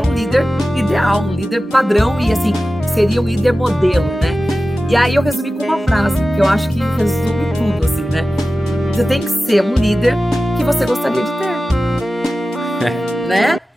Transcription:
0.03 0.17 F1 medium
0.03 1.94 F3 medium
0.03 1.94 G3 medium
0.03 1.94 A#3 medium
0.03 0.33 A#3 medium
0.03 1.95 D4 medium
0.03 0.22 D#4 medium
0.03 kick medium
0.03 closed hi-hat medium
0.30 1.39 F1 medium
0.30 0.61 C4 medium
0.30 0.49 G4 medium
0.30 closed hi-hat medium
0.58 1.43 D4 medium
0.58 0.77 F4 medium
0.58 snare medium
0.58 closed hi-hat medium
0.86 1.05 D#4 medium
0.86 closed hi-hat medium
1.14 1.33 D4 medium
1.14 closed hi-hat medium
1.42 1.79 D4 medium
1.42 closed hi-hat medium
1.70 1.98 C4 medium
1.70 closed hi-hat medium
1.97 2.25 F1 medium
1.97 3.89 F3 medium
1.97 3.90 G#3 medium
1.97 3.89 C4 soft
1.97 2.26 D4 medium
1.97 2.16 D4 medium
1.97 3.90 D4 medium
1.97 kick medium
1.97 closed hi-hat medium
2.24 2.78 F2 medium
2.24 2.63 D4 medium
2.24 2.50 F4 loud
2.24 kick medium
2.24 closed hi-hat medium
2.51 2.82 F4 medium
2.51 snare medium
2.51 closed hi-hat medium
2.80 3.89 F1 medium
2.80 3.09 D#4 medium
2.80 closed hi-hat medium
3.08 3.27 F4 medium
3.08 snare soft
3.08 closed hi-hat medium
3.36 3.74 D4 medium
3.36 closed hi-hat medium
3.66 3.97 D4 medium
3.66 snare soft
3.66 closed hi-hat medium
3.92 4.06 F1 medium
3.92 5.84 G3 medium
3.92 5.85 G#3 medium
3.92 5.85 C4 medium
3.92 4.11 D#4 medium
3.92 4.26 D#4 medium
3.92 5.85 D#4 medium
3.92 kick medium
3.92 closed hi-hat medium
4.20 5.28 F1 medium
4.20 4.39 G4 medium
4.20 4.50 G4 medium
4.20 kick medium
4.20 closed hi-hat medium
4.49 4.67 F4 medium
4.49 4.79 G4 medium
4.49 snare loud
4.49 closed hi-hat medium
4.77 4.95 D4 medium
4.77 5.05 F4 medium
4.77 closed hi-hat medium
5.04 5.23 C4 medium
5.04 closed hi-hat medium
5.32 5.69 C4 medium
5.32 closed hi-hat medium
5.60 5.86 G#3 medium
5.60 closed hi-hat soft
5.87 6.14 F1 medium
5.87 7.79 G3 medium
5.87 7.79 A#3 medium
5.87 6.16 C4 medium
5.87 6.06 C4 medium
5.87 7.79 C4 medium
5.87 7.79 D#4 medium
5.87 kick medium
5.87 closed hi-hat medium
6.15 6.68 D#2 medium
6.15 6.52 C4 medium
6.15 6.41 D#4 medium
6.15 kick medium
6.15 closed hi-hat medium
6.41 6.68 D#4 medium
6.41 snare medium
6.41 closed hi-hat medium
6.70 7.77 F1 medium
6.70 closed hi-hat medium
6.80 6.99 C4 medium
6.98 7.54 A#3 medium
6.98 7.17 D#4 medium
6.98 closed hi-hat medium
7.26 7.63 D4 medium
7.26 closed hi-hat medium
7.52 7.80 G#3 medium
7.52 closed hi-hat medium
7.80 7.95 F1 medium
7.80 9.44 G3 medium
7.80 9.73 G3 medium
7.80 9.73 A#3 medium
7.80 9.73 D4 medium
7.80 8.00 D#4 medium
7.80 9.73 F4 medium
7.80 kick loud
7.80 closed hi-hat medium
8.09 9.16 F1 medium
8.09 8.28 G4 medium
8.09 closed hi-hat medium
8.37 8.56 F4 medium
8.37 snare medium
8.37 closed hi-hat medium
8.64 8.83 D#4 medium
8.64 snare soft
8.64 closed hi-hat medium
8.93 9.12 D4 medium
8.93 closed hi-hat medium
9.20 9.57 D4 medium
9.20 snare soft
9.20 closed hi-hat medium
9.49 9.79 G3 medium
9.49 closed hi-hat medium
9.74 10.83 A#1 medium
9.74 13.58 F3 medium
9.74 10.07 G#3 medium
9.74 13.58 A#3 medium
9.74 13.58 D4 medium
9.74 10.13 F4 medium
9.74 13.58 F4 medium
9.74 kick loud
9.74 closed hi-hat medium
10.04 10.63 F4 medium
10.04 closed hi-hat medium
10.32 10.50 D4 medium
10.32 snare medium
10.32 closed hi-hat medium
10.59 10.90 D#4 medium
10.59 10.96 F4 medium
10.59 closed hi-hat medium
10.87 11.15 D4 medium
10.87 snare soft
10.87 closed hi-hat medium
11.14 11.33 D4 medium
11.14 11.73 D4 medium
11.14 closed hi-hat medium
11.42 11.61 D4 medium
11.42 closed hi-hat medium
11.70 11.96 A#1 loud
11.70 11.99 C4 medium
11.70 12.07 F4 medium
11.70 kick medium
11.70 closed hi-hat medium
11.98 12.57 A#3 medium
11.98 snare soft
11.98 closed hi-hat medium
12.24 12.44 D4 medium
12.24 snare loud
12.24 closed hi-hat medium
12.52 12.90 C4 medium
12.52 12.85 D4 medium
12.52 closed hi-hat medium
12.80 13.42 A#3 loud
12.80 closed hi-hat medium
13.08 13.27 D4 medium
13.08 closed hi-hat medium
13.35 13.54 C4 medium
13.35 closed hi-hat medium
13.41 13.58 G#3 medium

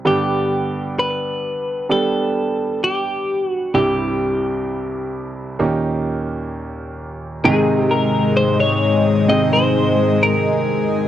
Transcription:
0.05 3.71 G2 medium
0.05 3.71 D3 medium
0.05 1.81 G3 medium
0.05 1.81 B3 medium
0.05 1.81 D4 medium
0.05 1.81 G4 medium
0.05 0.95 G4 medium
0.99 1.87 B4 medium
1.89 3.65 G3 medium
1.89 3.65 B3 soft
1.89 3.65 D4 medium
1.89 3.65 G4 medium
1.89 2.83 A4 medium
2.84 3.48 G4 medium
3.48 3.74 F#4 medium
3.74 5.55 C2 medium
3.74 5.55 G2 medium
3.74 5.50 G3 medium
3.74 5.50 C4 medium
3.74 5.50 E4 medium
3.74 5.50 G4 medium
3.74 5.55 G4 medium
5.59 7.40 D#2 medium
5.59 7.40 A#2 medium
5.59 7.35 A#3 medium
5.59 7.35 C#4 medium
5.59 7.35 D#4 medium
5.59 7.35 G4 medium
7.43 11.08 G#2 medium
7.43 9.19 C3 medium
7.43 11.08 C3 medium
7.43 11.08 D#3 medium
7.43 11.08 G#3 medium
7.43 9.19 G#3 medium
7.43 9.20 D#4 medium
7.43 9.20 G#4 medium
7.43 11.08 G#4 medium
7.43 7.80 G#4 loud
7.43 9.20 D#5 medium
7.43 11.08 D#5 medium
7.80 7.92 G4 loud
7.91 8.36 A#4 medium
8.37 8.60 C5 medium
8.60 9.29 C#5 loud
9.28 11.04 G#3 medium
9.28 11.04 C4 medium
9.28 11.04 D#4 medium
9.28 11.04 G#4 medium
9.28 11.04 D#5 medium
9.28 9.51 D#5 medium
9.53 10.24 C5 loud
10.23 11.08 A#4 medium

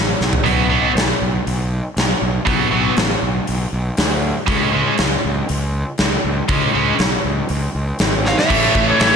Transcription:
0.00 0.13 A1 medium
0.21 0.37 B1 medium
0.21 snare medium
0.33 floor tom medium
0.44 0.79 B1 medium
0.44 0.65 B2 medium
0.44 0.65 F#3 medium
0.44 0.65 B3 medium
0.44 open hi-hat soft
0.69 0.90 B2 medium
0.69 0.90 F#3 medium
0.69 0.90 B3 medium
0.95 1.12 B1 medium
0.95 snare loud
0.95 open hi-hat soft
1.22 1.38 B1 medium
1.47 1.80 B1 medium
1.47 open hi-hat soft
1.97 2.13 B1 medium
1.97 snare medium
1.97 open hi-hat soft
2.22 2.39 B1 medium
2.46 2.64 B1 medium
2.46 2.66 B2 medium
2.46 2.67 F#3 medium
2.46 2.67 B3 medium
2.46 kick loud
2.46 open hi-hat soft
2.71 2.89 B1 medium
2.71 2.92 B2 medium
2.71 2.92 F#3 medium
2.71 2.92 B3 loud
2.97 3.14 A1 medium
2.97 snare loud
2.97 open hi-hat soft
3.23 3.39 B1 medium
3.47 3.65 B1 medium
3.47 open hi-hat medium
3.73 3.89 B1 medium
3.97 4.31 D2 medium
3.97 snare loud
3.97 open hi-hat soft
4.47 4.81 C#2 medium
4.47 4.68 C#3 medium
4.47 4.68 G#3 medium
4.47 4.68 C#4 medium
4.47 kick loud
4.47 open hi-hat soft
4.71 4.92 C#3 medium
4.71 4.92 G#3 medium
4.71 4.93 C#4 medium
4.98 5.15 C#2 medium
4.98 snare loud
4.98 open hi-hat soft
5.25 5.41 C#2 medium
5.49 5.83 C#2 medium
5.49 open hi-hat soft
5.98 6.16 C#2 medium
5.98 snare loud
5.98 open hi-hat soft
6.24 6.41 C#2 medium
6.48 6.66 C#2 medium
6.48 6.69 C#3 medium
6.48 6.69 G#3 medium
6.48 6.69 C#4 loud
6.48 kick loud
6.48 open hi-hat soft
6.73 6.91 C#2 medium
6.73 6.94 C#3 medium
6.73 6.94 G#3 medium
6.73 6.94 C#4 loud
6.99 7.16 B1 medium
6.99 snare loud
6.99 open hi-hat soft
7.25 7.41 C#2 medium
7.49 7.66 C#2 medium
7.49 open hi-hat soft
7.75 7.91 C#2 medium
7.99 8.33 G#1 medium
7.99 snare loud
7.99 open hi-hat soft
8.26 8.37 C#5 medium
8.26 8.39 F5 medium
8.26 snare medium
8.38 8.84 C#5 medium
8.38 8.85 E5 medium
8.38 snare medium
8.48 8.67 A1 medium
8.48 9.16 A2 medium
8.48 9.16 E3 medium
8.48 9.16 A3 medium
8.48 kick loud
8.48 crash loud
8.52 9.16 A3 medium
8.52 9.16 E4 medium
8.52 9.16 B4 medium
8.75 8.92 A1 loud
8.75 kick medium
8.89 9.00 A4 medium
8.89 9.00 C#5 loud
9.00 9.16 A1 loud
9.00 9.16 A2 medium
9.00 9.16 E3 medium
9.00 9.16 A3 loud
9.00 9.16 A4 medium
9.00 9.16 C#5 medium
9.00 snare loud
9.00 open hi-hat medium

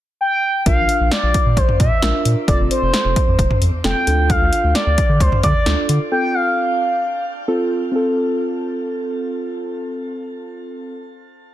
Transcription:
0.21 0.63 G5 loud
0.66 0.76 A#1 loud
0.66 1.36 D4 medium
0.66 1.36 F4 medium
0.66 1.36 A#4 medium
0.66 1.09 F5 loud
0.66 kick loud
0.66 closed hi-hat medium
0.78 0.88 A#1 medium
0.89 closed hi-hat medium
1.00 1.10 A#1 medium
1.11 1.59 D5 loud
1.11 snare loud
1.11 closed hi-hat medium
1.23 1.33 A#1 medium
1.34 kick medium
1.34 closed hi-hat medium
1.46 1.56 A#2 loud
1.57 1.67 A#1 loud
1.57 1.79 C5 medium
1.57 kick medium
1.57 closed hi-hat medium
1.69 mid tom medium
1.80 1.90 A#2 loud
1.80 2.22 E5 medium
1.80 kick medium
1.80 closed hi-hat medium
2.02 2.12 A#1 loud
2.02 2.37 D4 medium
2.02 2.37 F4 medium
2.02 2.37 A#4 medium
2.02 snare loud
2.02 closed hi-hat medium
2.25 2.35 A#2 medium
2.25 closed hi-hat medium
2.48 2.58 F1 loud
2.48 3.17 C4 medium
2.48 3.17 F4 medium
2.48 3.17 A4 medium
2.48 2.58 D5 loud
2.48 kick loud
2.48 closed hi-hat medium
2.59 2.69 F1 medium
2.71 3.58 C5 loud
2.71 closed hi-hat medium
2.82 2.92 F1 medium
2.94 snare loud
2.94 closed hi-hat medium
3.05 3.15 F1 loud
3.16 kick medium
3.16 closed hi-hat medium
3.28 3.37 F2 medium
3.39 3.49 F1 loud
3.39 kick medium
3.39 closed hi-hat medium
3.51 mid tom medium
3.62 3.72 F2 loud
3.62 closed hi-hat medium
3.84 3.94 F1 loud
3.84 4.07 C4 medium
3.84 4.06 F4 medium
3.84 4.06 A4 medium
3.84 4.31 G5 loud
3.84 snare loud
3.84 closed hi-hat medium
4.07 4.37 D2 loud
4.07 4.80 D4 medium
4.07 4.80 F4 medium
4.07 4.80 A4 medium
4.07 closed hi-hat medium
4.30 4.75 F5 loud
4.30 kick loud
4.30 closed hi-hat medium
4.41 4.51 D2 loud
4.53 closed hi-hat medium
4.64 4.74 D2 loud
4.75 5.22 D5 loud
4.75 snare loud
4.75 closed hi-hat medium
4.87 4.96 D2 loud
4.98 kick medium
4.98 closed hi-hat medium
5.09 5.19 D3 medium
5.20 5.30 D2 loud
5.20 5.43 C5 medium
5.20 kick medium
5.20 closed hi-hat medium
5.32 mid tom medium
5.43 5.53 D3 loud
5.43 5.86 D5 medium
5.43 kick medium
5.43 closed hi-hat medium
5.66 5.76 D2 loud
5.66 6.01 D4 medium
5.66 6.01 F4 medium
5.66 6.01 A4 medium
5.66 snare loud
5.66 closed hi-hat medium
5.89 5.99 D3 loud
5.89 closed hi-hat medium
6.11 6.81 C4 medium
6.11 6.81 F4 medium
6.11 6.81 A4 medium
6.11 6.36 G5 loud
6.34 7.25 F5 loud
7.48 7.83 C4 medium
7.48 7.83 F4 medium
7.48 7.83 A4 loud
7.92 10.92 C4 medium
7.92 10.94 F4 medium
7.96 10.96 A4 medium

